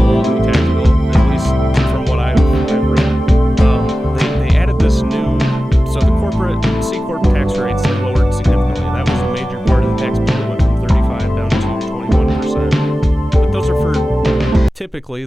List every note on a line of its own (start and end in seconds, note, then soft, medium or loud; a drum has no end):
0.00 0.18 A1 loud
0.00 0.24 A2 medium
0.00 0.24 G3 loud
0.00 2.31 A3 medium
0.00 0.24 C4 medium
0.00 2.32 C4 medium
0.00 0.23 E4 medium
0.00 2.33 E4 medium
0.00 2.33 G4 medium
0.00 2.35 A4 medium
0.00 2.34 C5 medium
0.00 2.35 E5 medium
0.00 4.77 G5 medium
0.00 2.35 C6 loud
0.24 1.16 G3 soft
0.24 1.17 C4 medium
0.24 1.15 E4 medium
0.24 closed hi-hat medium
0.39 0.51 A1 medium
0.53 0.78 E2 loud
0.53 snare loud
0.53 clap medium
0.53 closed hi-hat medium
0.85 1.15 D2 medium
0.85 kick medium
0.85 closed hi-hat medium
1.13 1.39 E2 loud
1.13 2.37 A2 medium
1.13 2.37 G3 medium
1.13 kick loud
1.13 closed hi-hat medium
1.18 2.37 C4 medium
1.18 2.38 E4 loud
1.45 1.94 C2 loud
1.45 closed hi-hat medium
1.75 snare loud
1.75 clap medium
1.75 closed hi-hat medium
2.07 2.31 C#2 medium
2.07 closed hi-hat medium
2.35 2.61 D2 loud
2.35 2.67 D3 medium
2.35 4.75 A3 medium
2.35 2.67 A3 medium
2.35 4.76 C4 medium
2.35 2.67 C4 loud
2.35 4.77 D4 medium
2.35 2.66 G4 medium
2.35 4.77 G4 medium
2.35 4.79 A4 medium
2.35 4.78 D5 medium
2.35 4.78 C6 loud
2.35 kick loud
2.35 closed hi-hat loud
2.40 4.78 C5 medium
2.53 snare soft
2.67 3.30 A3 soft
2.67 3.29 C4 medium
2.67 3.27 G4 medium
2.67 closed hi-hat medium
2.83 3.19 D2 loud
2.97 snare loud
2.97 clap medium
2.97 closed hi-hat medium
3.28 3.53 B1 medium
3.28 3.58 A3 medium
3.28 3.59 C4 medium
3.28 3.58 G4 medium
3.28 kick medium
3.28 closed hi-hat medium
3.57 3.83 A1 medium
3.57 4.79 D3 medium
3.57 4.79 A3 medium
3.57 4.81 C4 loud
3.57 4.82 G4 loud
3.57 kick medium
3.57 closed hi-hat medium
3.89 muted fingered electric bass stroke medium
3.89 closed hi-hat medium
4.04 4.16 D2 medium
4.19 snare loud
4.19 clap medium
4.19 closed hi-hat medium
4.35 4.47 C2 medium
4.50 4.62 A#1 medium
4.50 kick medium
4.50 closed hi-hat medium
4.66 4.78 B1 medium
4.79 5.05 C2 medium
4.79 6.00 C3 medium
4.79 6.02 G3 medium
4.79 7.19 A3 medium
4.79 6.02 A3 medium
4.79 7.20 E4 medium
4.79 6.02 E4 medium
4.79 7.21 G4 medium
4.79 7.22 A4 medium
4.79 7.22 E5 medium
4.79 9.64 A5 medium
4.79 7.22 C6 medium
4.79 kick loud
4.79 closed hi-hat medium
4.84 7.22 C5 medium
5.11 closed hi-hat medium
5.26 5.38 C2 loud
5.40 5.66 C3 medium
5.40 snare loud
5.40 closed hi-hat medium
5.72 5.96 C2 medium
5.72 kick medium
5.72 closed hi-hat medium
6.01 6.27 E2 medium
6.01 6.61 C3 medium
6.01 6.62 G3 medium
6.01 6.62 A3 medium
6.01 6.63 E4 medium
6.01 kick medium
6.01 closed hi-hat medium
6.32 6.82 A1 medium
6.32 closed hi-hat soft
6.62 7.23 C3 medium
6.62 7.24 G3 medium
6.62 7.24 A3 medium
6.62 7.24 E4 medium
6.62 snare loud
6.62 closed hi-hat medium
6.93 closed hi-hat medium
7.22 7.48 G1 medium
7.22 8.15 G2 medium
7.22 8.15 F#3 medium
7.22 9.63 G3 medium
7.22 8.16 B3 medium
7.22 9.63 D4 medium
7.22 8.14 D4 medium
7.22 9.64 F#4 medium
7.22 9.66 B4 medium
7.22 9.66 F#5 medium
7.22 9.66 D6 medium
7.22 kick loud
7.22 closed hi-hat medium
7.27 9.65 B4 medium
7.55 closed hi-hat medium
7.70 7.82 G1 medium
7.84 8.10 G2 medium
7.84 snare loud
7.84 closed hi-hat medium
8.15 8.40 G1 medium
8.15 8.45 F#3 soft
8.15 8.46 B3 medium
8.15 8.46 D4 soft
8.15 kick medium
8.15 closed hi-hat medium
8.44 8.70 B1 medium
8.44 9.06 G2 medium
8.44 9.07 F#3 medium
8.44 9.07 B3 medium
8.44 9.08 D4 medium
8.44 kick medium
8.44 closed hi-hat medium
8.76 9.25 E1 medium
8.76 closed hi-hat medium
9.06 9.68 G2 medium
9.06 9.68 F#3 medium
9.06 9.69 B3 medium
9.06 9.69 D4 medium
9.06 snare loud
9.06 closed hi-hat medium
9.37 closed hi-hat medium
9.65 9.92 A1 medium
9.65 10.59 A2 medium
9.65 10.60 G3 medium
9.65 12.06 A3 medium
9.65 10.60 C4 medium
9.65 12.07 E4 medium
9.65 12.08 G4 medium
9.65 kick loud
9.65 closed hi-hat medium
9.70 10.58 E4 loud
9.70 14.68 A4 medium
9.70 12.09 C5 medium
9.70 12.10 E5 medium
9.70 14.68 A5 medium
9.70 14.68 C6 medium
9.98 closed hi-hat medium
10.13 10.26 A1 medium
10.27 10.53 A2 medium
10.27 snare loud
10.27 closed hi-hat medium
10.59 10.90 A1 medium
10.59 10.89 G3 soft
10.59 10.90 C4 medium
10.59 10.89 E4 medium
10.59 kick medium
10.59 closed hi-hat medium
10.89 11.14 C2 loud
10.89 11.49 A2 medium
10.89 11.51 G3 medium
10.89 11.52 C4 medium
10.89 11.51 E4 medium
10.89 kick medium
10.89 closed hi-hat medium
11.20 11.69 F#1 medium
11.20 closed hi-hat soft
11.50 12.11 A2 medium
11.50 12.17 G3 medium
11.50 12.12 C4 medium
11.50 12.12 E4 medium
11.50 snare loud
11.50 closed hi-hat medium
11.81 closed hi-hat medium
12.09 12.36 D2 loud
12.09 13.32 D3 medium
12.09 14.19 A3 medium
12.09 13.33 C4 medium
12.09 14.20 D4 medium
12.09 14.21 G4 medium
12.09 14.53 D5 medium
12.09 kick loud
12.09 closed hi-hat medium
12.13 13.34 G4 medium
12.13 13.35 A4 medium
12.13 14.22 C5 medium
12.28 snare soft
12.42 closed hi-hat medium
12.57 12.69 D2 medium
12.71 12.97 D3 medium
12.71 snare loud
12.71 closed hi-hat medium
13.03 13.27 D2 medium
13.03 kick medium
13.03 closed hi-hat medium
13.32 13.92 D3 medium
13.32 13.93 C4 medium
13.32 13.94 G4 medium
13.32 13.95 A4 medium
13.32 kick medium
13.32 closed hi-hat medium
13.48 13.60 G2 medium
13.63 13.75 C2 medium
13.63 closed hi-hat soft
13.79 14.03 D2 medium
13.93 14.54 D3 medium
13.93 14.55 C4 medium
13.93 14.55 G4 medium
13.93 14.58 A4 medium
13.93 closed hi-hat medium
14.10 14.22 B1 medium
14.23 14.49 B1 medium
14.23 14.51 A3 medium
14.23 14.54 D4 soft
14.23 14.54 G4 soft
14.23 14.55 C5 medium
14.23 snare medium
14.23 closed hi-hat medium
14.40 snare medium
14.52 14.68 C2 medium
14.52 14.68 C3 medium
14.52 14.68 G3 medium
14.52 14.68 A3 medium
14.52 14.68 E4 medium
14.52 14.68 G4 medium
14.52 14.68 E5 medium
14.52 kick loud
14.52 crash medium
14.57 14.68 C5 medium